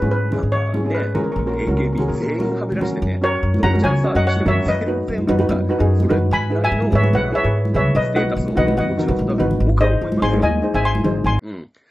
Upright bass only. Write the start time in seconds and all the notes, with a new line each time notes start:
0.02 G#2
0.43 G#2
1.36 A#1
1.67 C#2
2.09 A#2
3.02 F#2
3.43 F#2
3.63 F#2
3.84 C#2
4.15 F#2
4.46 F#2
4.66 F#2
5.08 F#2
5.28 F#2
5.49 F#2
5.80 F#2
6.11 F#2
6.31 G#2
6.72 G#2
6.93 G#2
7.13 B1
7.44 G#2
7.74 C#2
7.95 B1
8.37 B1
8.57 B1
8.77 F#2
9.08 B1
9.19 A#1
9.40 G#1
9.60 G#1
10.01 G#1
10.22 G#1
10.42 D#2
10.74 G#1
11.04 G#1
11.24 G#1